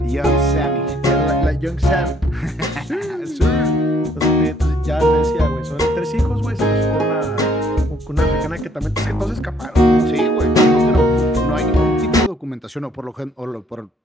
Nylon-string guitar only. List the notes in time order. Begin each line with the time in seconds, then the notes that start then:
Already playing: F4
0.24 G#4
0.64 G#4
4.61 F#4
5.01 A#4
5.40 C5
5.80 A#4
6.61 G#4
6.93 A#4
7.00 G#4
10.19 G#4
10.98 A#4
11.36 C5
11.76 C#5